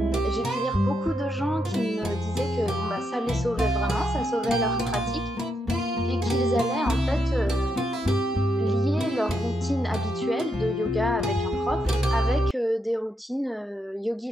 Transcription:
Already playing: C2 C3 E4
0.12 C4 G4
0.44 C3 C5
0.74 G2 G3
1.06 G2 C4
1.38 C3
1.65 F4
1.71 G3 E4
2.02 F2 F3 G#4
2.35 C4 G#4
2.66 F3 G4
2.97 C4
3.27 C2 F3 E4
3.57 C2 C4 F4
3.88 F3 G#4
4.18 C4
4.43 G#4
4.48 A#1 A#3 G4
4.78 A#3 F4
4.87 G4
4.94 F4
5.07 A#3
5.37 A#3 E4
5.67 F2 A#3 F4
5.96 F2 A#3
6.22 A#3 G#4
6.30 G4
6.55 A#3 F4
6.86 C2 C4
6.90 E4
7.17 C4
7.46 C4 G4
7.76 C4 F4
7.93 E4
8.05 G2 C4 G4
8.35 G2 C4
8.67 C4
8.98 C4 E4
9.28 F2 F3 G#4
9.61 C4
9.91 F3 G4
10.21 C4
10.40 F4
10.52 C2 F3
10.85 C2 C4
11.19 G2 F3
11.23 G#4
11.36 F2
11.52 E2 C4
11.68 C2
11.85 C2 C3
11.89 G4
11.93 G#4
12.03 G4

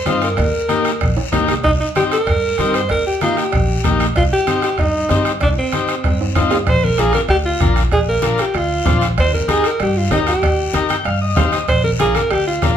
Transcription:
Already playing: C5
0.05 G2 C4 D#4 F4, bombo rim, cowbell, high conga, low timbale, short guiro
0.22 A#4, bombo rim, short guiro
0.37 D#2, bombo low, bombo rim, cowbell, high conga, low conga, long guiro
0.69 A#3 D#4 G4, bombo rim, cowbell, high conga, short guiro
0.85 bombo rim, short guiro
1.01 A#1, bombo low, bombo rim, cowbell, high conga, low conga, long guiro
1.17 D#2, high timbale
1.32 D2 A#3 D#4 G4, bombo rim, cowbell, high conga, low conga, high timbale, short guiro
1.48 C2, bombo rim, low timbale, short guiro
1.64 C2 D#4, bombo low, bombo rim, cowbell, high conga, long guiro
1.80 D#4
1.95 C4 D#4 G4, bombo rim, cowbell, high conga, short guiro
2.12 A#4, bombo rim, short guiro
2.27 G2, bombo low, bombo rim, cowbell, high conga, low conga, long guiro
2.58 G2 C4 D#4 G4, bombo rim, cowbell, high conga, short guiro
2.74 C5, bombo rim, short guiro
2.89 D#2 A#4, bombo low, bombo rim, cowbell, high conga, long guiro
3.07 G4
3.21 A#3 D#4 F4 G4, bombo rim, cowbell, high conga, short guiro
3.37 G4, bombo rim, short guiro
3.52 A#1, bombo low, bombo rim, cowbell, high conga, low conga, long guiro
3.84 A#1 A#3 D#4 G4, bombo low, bombo rim, cowbell, high conga, low conga, short guiro
4.00 bombo rim, short guiro
4.16 C2 F4, bombo low, bombo rim, cowbell, long guiro
4.33 G4
4.47 C4 D#4 G4, bombo rim, cowbell, high conga, short guiro
4.62 G4, bombo rim, short guiro
4.78 G2 D#4, bombo low, bombo rim, cowbell, high conga, low conga, long guiro
5.09 G2 C4 D#4 G4, bombo rim, cowbell, high conga, low timbale, short guiro
5.25 bombo rim, short guiro
5.41 C2 D4, bombo low, bombo rim, cowbell, high conga, long guiro
5.58 C4
5.72 C4 D#4 G4, bombo rim, cowbell, high conga, short guiro
5.88 bombo rim, short guiro
6.04 G2, bombo low, bombo rim, cowbell, high conga, low conga, long guiro
6.21 high timbale
6.35 G2 C4 D#4 F4, bombo low, bombo rim, cowbell, high conga, high timbale, short guiro
6.50 bombo rim, low timbale, short guiro
6.66 A#1 C5, bombo low, bombo rim, cowbell, high conga, long guiro
6.83 A#4, high conga
6.97 A#1 D4 F4 G#4 A#4, bombo rim, high conga, short guiro
7.13 A#4, bombo rim, high conga, short guiro
7.28 D2 G4, bombo rim, cowbell, high conga, long guiro
7.45 F4
7.60 A#1 D4 F4 A#4, bombo low, bombo rim, high conga, short guiro
7.76 bombo rim, short guiro
7.91 A#1 G#4, bombo low, bombo rim, cowbell, long guiro
8.09 A#4
8.22 A#1 D4 F4 A#4, bombo rim, high conga, short guiro
8.38 G4, bombo rim, short guiro
8.54 D2 F4, bombo rim, cowbell, high conga, long guiro
8.85 A#1 D4 F4 C5, bombo low, bombo rim, high conga, low conga, short guiro
9.01 bombo rim, short guiro
9.18 D#2 C5, bombo low, bombo rim, cowbell, high conga, long guiro
9.33 A#4, high conga
9.48 D#2 D#4 G4 G#4 A#4, bombo rim, high conga, short guiro
9.64 A#4, bombo rim, short guiro
9.80 G2 G4, bombo rim, cowbell, high conga, long guiro
9.97 F4
10.11 D#2 D#4 G4 A#4, bombo low, bombo rim, high conga, low timbale, short guiro
10.27 G4, bombo rim, short guiro
10.42 D#2, bombo low, bombo rim, cowbell, high conga, long guiro
10.73 D#2 D#4 G4 A#4, bombo rim, high conga, short guiro
10.89 G5, bombo rim, high conga, short guiro
11.05 G2 F5, bombo rim, cowbell, high conga, long guiro
11.21 D#5
11.36 D#2 D#4 G4 C5 F5, bombo low, bombo rim, high conga, low conga, low timbale, short guiro
11.52 D#5, bombo rim, short guiro
11.68 A#1 C5, bombo low, bombo rim, cowbell, high conga, long guiro
11.84 A#4, high conga
11.99 A#1 D4 F4 G#4 A#4, bombo rim, high conga, short guiro
12.15 A#4, bombo rim, high conga, short guiro
12.31 D2 G4, bombo rim, cowbell, high conga, long guiro
12.47 F4
12.62 A#1 D4 F4 A#4, bombo low, bombo rim, high conga, low timbale, short guiro

